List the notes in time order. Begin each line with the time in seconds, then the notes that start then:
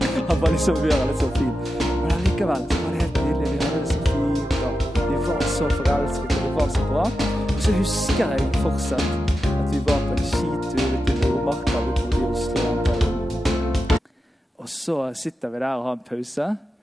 Already playing: G#2
0.01 A#1 C4 D#4 G#4 C5 D5, snare, closed hi-hat
0.30 D2 D#3 G#3 C4, kick, closed hi-hat
0.46 C2 C4 D#4 G#4 C5, kick, closed hi-hat
0.76 closed hi-hat
0.90 G#1 C4 D#4 G#4 A#4, kick, snare, closed hi-hat
1.19 D4 F4 A#4, kick, closed hi-hat
1.34 A#1 A#2 F3 A#3 D4 F4 A#4, kick, closed hi-hat
1.65 snare, closed hi-hat
1.80 C2 A#3 D4 F4 A#4, snare, closed hi-hat
2.10 D2 G4, kick, closed hi-hat
2.18 snare
2.24 A#1 F3 A#3 D4 F4 A#4, kick, closed hi-hat
2.55 closed hi-hat
2.70 F2 A#3 D4 F4 A4, kick, snare, closed hi-hat
3.00 B1, kick, closed hi-hat
3.14 C2 C3 E3 A#3 C4 D4 E4 G4 A#4, kick, closed hi-hat
3.45 snare, closed hi-hat
3.60 A#1 C4 E4 G4 A4 A#4, snare, closed hi-hat
3.90 A#1 E3 A#3 D4, kick, closed hi-hat
4.05 A1 C4 E4 G4 A#4 C5, kick, closed hi-hat
4.35 closed hi-hat
4.50 G1 C4 E4 G4 A#4, kick, snare, closed hi-hat
4.79 E5, kick, closed hi-hat
4.94 F1 F3 A#3 D4 F4 A#4 D5 F5, kick, closed hi-hat
5.24 A#4 D5 F5, closed hi-hat
5.39 G1 A#3 D4 F4 C5, snare, closed hi-hat
5.70 kick, closed hi-hat
5.84 F1 F3 A3 C4 F4 A4, kick, closed hi-hat
6.15 closed hi-hat
6.30 A1 A3 C4 F4 G4 A4, kick, snare, closed hi-hat
6.60 G1, kick, closed hi-hat
6.74 G#1 G#2 G#3 C4 D#4 G#4 A#4, kick, closed hi-hat
7.04 snare, closed hi-hat
7.18 G1 G#3 C4 D#4 G#4 A#4 D5, snare, closed hi-hat
7.48 C2 D#3 G#3 C4, kick, closed hi-hat
7.57 snare
7.64 G#1 G#3 C4 D#4 G#4 C5, kick, closed hi-hat
7.93 closed hi-hat
8.08 A#1 G#3 C4 D#4 F4, kick, snare, closed hi-hat
8.38 C2 C#4 F4 A#4, kick, closed hi-hat
8.52 C#2 C#3 F3 G#3 C#4 F4 G#4, kick, closed hi-hat
8.83 snare, closed hi-hat
8.98 D#2 G#3 C#4 F4 G#4, snare, closed hi-hat
9.28 kick, closed hi-hat
9.36 snare
9.43 C#2 G#3 C#4 F4 G4, kick, closed hi-hat
9.73 closed hi-hat
9.87 G#1 G#3 C#4 F4 G#4, kick, snare, closed hi-hat
10.17 A1, kick, closed hi-hat
10.32 A#1 A#2 A#3 D4 F4 A#4, kick, closed hi-hat
10.63 closed hi-hat
10.77 C2 A#3 D4 F4 A#4, snare, closed hi-hat
11.07 D2 F3 A#3 D4, kick, closed hi-hat
11.15 snare
11.22 A#1 A#3 D4 F4 A#4, kick, closed hi-hat
11.52 closed hi-hat
11.67 C2 A#3 D4 F4 A#4 C5, kick, snare, closed hi-hat
11.96 A#4, kick, closed hi-hat
12.11 F1 F3 A#3 D4 F4 A#4, kick, closed hi-hat
12.41 closed hi-hat
12.56 A1 A#3 D4 F4 A#4, snare, closed hi-hat
12.85 G1 C4 F4 A4, kick, closed hi-hat
12.93 snare
13.00 F1 F3 A3 C4 F4 A4, kick, closed hi-hat
13.30 A1, closed hi-hat
13.45 C2 A3 C4 F4 A4, kick, snare, closed hi-hat
13.75 A1, kick, closed hi-hat
13.89 A#1 A#2 A3 A#3 D4 F4 A4 D5 F5 A#5, kick, crash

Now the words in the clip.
Han bare liksom gjør det litt så fin. Men allikevel så var det helt nydelig. Vi hadde det så fint, og vi var så forelsket, og det var så bra. Og så husker jeg fortsatt at vi var på en skitur ute i Nordmarka. Vi bodde i Oslo den perioden. Og så sitter vi der og har en pause,